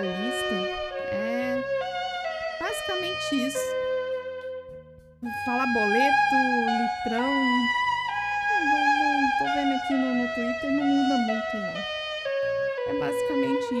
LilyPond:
\new Staff \with { instrumentName = "Violin" } { \time 3/4 \key cis \minor \tempo 4 = 67 <fis' dis''>4 cis''4 fis''8 e''8 | dis''4 bis'4 r4 | \key e \major gis''4. fis''8 b''4 | gis''4. fis''8 e''4 |
fis''8 e''8 dis''8 cis''8 b'4 | }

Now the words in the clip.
lista. É basicamente isso. Falar boleto, litrão, é, não, não tô vendo aqui no, no Twitter, não muda muito, não. É basicamente